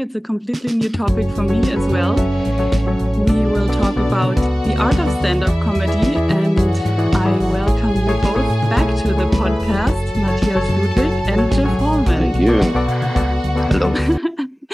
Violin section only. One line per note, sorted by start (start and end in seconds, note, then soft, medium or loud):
1.08 3.24 C#4 medium
1.08 3.24 C#5 medium
3.27 4.35 D4 medium
3.27 4.35 D5 medium
4.37 5.45 F#4 medium
4.37 5.45 F#5 medium
5.47 6.55 E4 medium
5.47 6.55 E5 medium
6.58 7.65 F#4 medium
6.58 7.65 F#5 medium
7.68 9.29 G#4 medium
7.68 9.29 G#5 loud
9.33 9.86 B4 medium
9.33 9.86 B5 medium
9.87 11.48 A4 medium
9.87 11.48 A5 medium
11.51 12.05 G#4 medium
11.51 12.05 G#5 medium
12.06 14.18 F#4 medium
12.06 14.18 F#5 medium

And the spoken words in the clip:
It's a completely new topic for me as well. We will talk about the art of stand up comedy, and I welcome you both back to the podcast, Matthias Ludwig and Jeff Holman. Thank you. Hello.